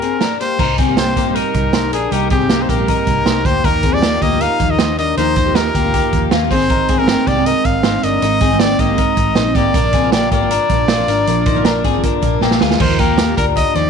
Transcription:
Already playing: A#4
0.02 C4 G#4, closed hi-hat
0.21 D4 A#4, snare, closed hi-hat
0.40 A#3 G4 C5, closed hi-hat
0.59 C2 G3 A#3 D#4 G4 A#4, kick, crash
0.78 C4 G#4, kick, closed hi-hat
0.88 C3 G3 A#3 D#4 G4
0.97 A#3 G4 C5, snare, closed hi-hat
1.16 A#1 A#3 G4, kick, closed hi-hat
1.25 C3 G3 A#3 D#4 G4 C5
1.35 D#4 A#4, closed hi-hat
1.54 C2 G3 A#3 D#4 G4, kick, closed hi-hat
1.73 D#4 C5, snare, closed hi-hat
1.82 A#3 D#4 G4
1.93 A#1 D4 G#4 A#4, closed hi-hat
2.11 C2 G3 A#3 D#4 G4 A#4, closed hi-hat
2.30 C4 G4 G#4, kick, closed hi-hat
2.40 C3 G3 A#3 D#4 G4
2.49 A#3 G4, snare, closed hi-hat
2.62 C5
2.69 A#1 A#3 G4 A#4, kick, closed hi-hat
2.78 C3 G3 A#3 D#4 G4
2.88 D#4 A#4, kick, closed hi-hat
3.06 C2 G3 A#3 D#4 G4, kick, closed hi-hat
3.26 C2 D#4 C5, snare, closed hi-hat
3.34 A#3 D#4 G4
3.45 D2 A#3 G4 C5, kick, closed hi-hat
3.63 D#2 F3 A#3 D#4 G4 A#4, kick, closed hi-hat
3.83 C4 G#4, kick, closed hi-hat
3.93 D#3 F3 A#3 D#4 G4 D5
4.02 A#3 G4, snare, closed hi-hat
4.22 D2 A#3 G4 D#5, kick, closed hi-hat
4.30 D#3 F3 A#3 D#4 G4
4.41 D#4 A#4 F5, closed hi-hat
4.59 D#2 F3 A#3 D#4 G4, kick, closed hi-hat
4.71 D#5
4.79 D#4 C5, snare, closed hi-hat
4.88 A#3 D#4 G4
4.98 D4 A#4 D#5, closed hi-hat
5.16 D#2 F3 A#3 D#4 G4 A#4 C5, closed hi-hat
5.36 D#4 C5, kick, closed hi-hat
5.45 D#3 F3 A#3 D#4 G4
5.55 D#4 A#4, snare, closed hi-hat
5.75 D2 A#3 G4, kick, closed hi-hat
5.84 D#3 F3 A#3 D#4 G4
5.94 A#3 G4, kick, closed hi-hat
6.12 D#2 F3 A#3 D#4 G4, kick, closed hi-hat
6.31 D#2 A#3 F4, snare, closed hi-hat
6.42 A#3 D#4 G4
6.50 G#1 G#2 D#3 G#3 C4 D#4 G#4 C5, kick, open hi-hat
6.70 D#4 A#4, kick, closed hi-hat
6.88 C4 G#4, kick, closed hi-hat
6.99 G#2 D#3 G#3 C4 D#4 G#4 A#4
7.08 C4 G4, snare, closed hi-hat
7.27 C2 A#3 G4 D5, kick, closed hi-hat
7.37 G#2 D#3 G#3 C4 D#4 G#4
7.46 D#4 A#4 D#5, closed hi-hat
7.65 G#1 G#3 C4 D#4 G#4 F5, kick, closed hi-hat
7.83 D#4 C5, snare, closed hi-hat
7.94 G#3 C4 D#4 G#4
8.03 G1 D4 A#4 D#5, closed hi-hat
8.22 G#1 G#3 C4 D#4 G#4 A#4, closed hi-hat
8.40 C4 G#4, kick, closed hi-hat
8.51 G#2 D#3 G#3 C4 D#4 G#4
8.59 C4 G4 D5, snare, closed hi-hat
8.79 G#1 A#3 G4 D#5, kick, closed hi-hat
8.89 G#2 D#3 G#3 C4 D#4 G#4
8.98 D#4 A#4, kick, closed hi-hat
9.16 G#1 G#3 C4 D#4 G#4, kick, closed hi-hat
9.35 A#1 D#4 C5, snare, closed hi-hat
9.45 G#3 C4 D#4 G#4
9.55 G#1 A#3 G4 D5, kick, closed hi-hat
9.74 A#1 F3 A#3 D4 A#4, kick, closed hi-hat
9.93 C4 G#4, kick, closed hi-hat
10.03 A#2 D3 F3 A#3 D4 A#4
10.12 A#3 G4 D5, snare, closed hi-hat
10.32 G#1 A#3 G4 D5, kick, closed hi-hat
10.41 A#2 D3 F3 A#3 D4 A#4
10.51 D4 A#4, closed hi-hat
10.69 A#1 F3 A#3 D4 A#4, kick, closed hi-hat
10.88 F4 C5, snare, closed hi-hat
10.98 F3 A#3 D4 A#4
11.07 G#1 D4 A#4, closed hi-hat
11.26 A#1 F3 A#3 D4 A#4, closed hi-hat
11.46 D#4 C5, kick, closed hi-hat
11.55 A#2 D3 F3 A#3 D4 A#4
11.65 D4 A#4, snare, closed hi-hat
11.84 G#1 C4 G#4, kick, closed hi-hat
11.93 A#2 D3 F3 A#3 D4 A#4
12.03 D4 A#4, kick, closed hi-hat
12.22 A#1 F3 A#3 D4 A#4, kick, closed hi-hat
12.41 A#1 A#3 G4, snare
12.51 F3 A#3 D4 A#4, snare
12.61 D2 G#3 F4, snare
12.70 snare
12.79 D#2 D#3 F3 A#3 D#4 F4 G4 A#4 C5, kick, crash
12.99 A#3 G4 A#4, kick, closed hi-hat
13.08 A#3 F4 G4
13.18 snare, closed hi-hat
13.27 A#3 F4 G4
13.37 D2 D4 A#4, kick, closed hi-hat
13.56 D#5, kick, closed hi-hat
13.74 D#2 F3 A#3 D#4 F4 G4 C5 D5, closed hi-hat

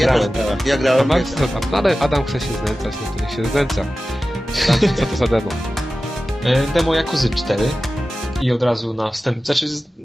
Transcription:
Already playing: F3
0.08 F3 A#3 C#4 F4 A#4 C#5, kick, closed hi-hat
0.21 A#3, closed hi-hat, high tom
0.34 A#1 C#4 F4, open hi-hat
0.47 A#1 A#3 C#4 F4 C#5, closed hi-hat
0.60 F3, kick, clap, closed hi-hat
0.73 A#1 A#3 D#4, closed hi-hat
0.86 A#3 C#4 F4 C#5, open hi-hat, high tom
0.99 A#2 F4, closed hi-hat
1.11 F3 C#4, kick, closed hi-hat
1.25 A#3, closed hi-hat
1.38 F1 A#3 C4 C#4 F4 C#5, clap, open hi-hat
1.49 F1 F4, closed hi-hat
1.63 F3 C4, kick, clap, closed hi-hat
1.76 A#1 A#3 C#4 F4 C#5, closed hi-hat
1.89 C#4 F4, open hi-hat, high tom
2.02 A#1 F4, closed hi-hat
2.15 F3 G#3 C4 F4 G#4 C5, kick, closed hi-hat
2.28 G#3, closed hi-hat, high tom
2.40 F1 C4 G#4, open hi-hat
2.53 F1 G#3 C4 F4 C5, closed hi-hat
2.67 F3, kick, clap, closed hi-hat
2.79 G#1 G#3 G4, closed hi-hat
2.93 G#3 C4 F4 C5, open hi-hat
3.05 G#1 F4, closed hi-hat
3.18 F3 F4, kick, closed hi-hat
3.31 G#3, closed hi-hat
3.44 F1 G#3 C4 D#4 F4 C5, open hi-hat
3.57 F1 F4, closed hi-hat
3.70 F3 D#4, kick, clap, closed hi-hat
3.83 C2 G#3 C4 F4 C5, closed hi-hat, high tom
3.96 C4 G#4, open hi-hat
4.09 C2 F4, closed hi-hat
4.22 D#3 G3 A#3 D#4 G4 A#4, kick, closed hi-hat
4.35 G3, closed hi-hat, high tom
4.48 D#1 A#3 A#4, open hi-hat
4.61 D#1 G3 A#3 D#4 A#4, closed hi-hat
4.73 D#3, kick, clap, closed hi-hat
4.87 D#1 G3 G4, closed hi-hat
4.99 G3 A#3 D#4 A#4, open hi-hat, high tom
5.13 D#2 D#4, closed hi-hat
5.25 D#3 G4, kick, closed hi-hat
5.38 G3, closed hi-hat
5.51 D#2 D#3 F4, clap, open hi-hat
5.64 A#1 G3 A#3 D#4 A#4, closed hi-hat
5.77 D#3 D#4, kick, clap, closed hi-hat
5.90 D#1 G3 A#3 D#4 G4, closed hi-hat
6.03 G3 D#4, open hi-hat, high tom
6.16 D#1 D#4, closed hi-hat
6.29 F3 G#3 C4 F4 G#4 C5, kick, closed hi-hat
6.42 G#3, closed hi-hat, high tom
6.55 F1 C4 G#4, open hi-hat
6.67 F1 G#3 C4 F4 C5, closed hi-hat
6.80 F3, kick, clap, closed hi-hat
6.93 G#1 G#3 G4, closed hi-hat
7.06 G#3 C4 F4 C5, open hi-hat
7.19 G#1 F4, closed hi-hat
7.32 F3 F4, kick, closed hi-hat
7.45 G#3, closed hi-hat
7.58 F1 G#3 C4 D#4 F4 C5, open hi-hat
7.71 F1 F4, closed hi-hat
7.84 F3 D#4, kick, clap, closed hi-hat
7.97 C2 G#3 C4 F4 C5, closed hi-hat, high tom
8.10 C4 G#4, open hi-hat
8.23 C2 F4, closed hi-hat
8.35 F3 A#3 C#4 F4 A#4 C#5, kick, closed hi-hat

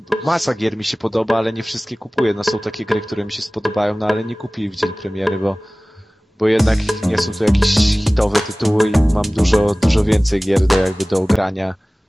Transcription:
0.12 cross-stick
1.30 cross-stick
2.18 cross-stick
2.47 cross-stick
2.92 cross-stick
3.65 cross-stick
4.09 cross-stick
4.83 cross-stick
5.27 cross-stick
6.59 G#2, kick, crash, shaker
6.74 shaker
6.89 cross-stick, closed hi-hat, shaker
7.03 F2, shaker
7.18 cross-stick, shaker
7.33 shaker
7.47 G2, kick, closed hi-hat, shaker
7.62 cross-stick, shaker
7.77 G#2, kick, shaker
7.92 shaker
8.06 kick, closed hi-hat, shaker
8.21 shaker
8.36 cross-stick, clap, shaker
8.50 shaker
8.65 G#2, closed hi-hat, shaker
8.80 cross-stick, shaker
8.95 D#2, kick, shaker
9.09 shaker
9.24 closed hi-hat, shaker
9.39 F2, kick, shaker
9.53 cross-stick, shaker
9.68 shaker
9.83 D#2, kick, closed hi-hat, shaker
9.97 shaker
10.12 kick, shaker
10.27 shaker
10.42 closed hi-hat, shaker
10.56 kick, shaker
10.71 cross-stick, clap, shaker
10.86 shaker
11.00 closed hi-hat, shaker
11.15 shaker
11.30 C2, kick, shaker

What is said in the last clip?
masa gier mi się podoba, ale nie wszystkie kupuję. No są takie gry, które mi się spodobają, no ale nie kupię w dzień premiery, bo, bo jednak nie są to jakieś hitowe tytuły i mam dużo, dużo więcej gier do jakby do ogrania